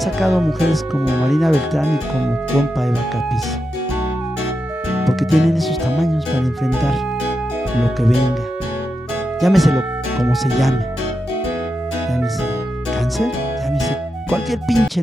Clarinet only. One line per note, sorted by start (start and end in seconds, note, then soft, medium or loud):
0.00 0.14 E4 medium
0.12 2.01 F#4 medium
2.01 3.65 G#4 medium
3.89 4.33 F#4 medium
4.36 5.57 A4 medium
5.77 7.69 G#4 medium
7.67 9.07 F#4 medium
9.08 9.52 G#4 medium
9.54 9.99 A4 loud
10.02 11.19 A4 medium
11.44 11.88 G#4 medium
11.92 12.20 B4 medium
12.22 12.37 A4 medium
12.38 12.82 G#4 medium
12.85 13.16 F#4 medium
13.15 13.32 E4 medium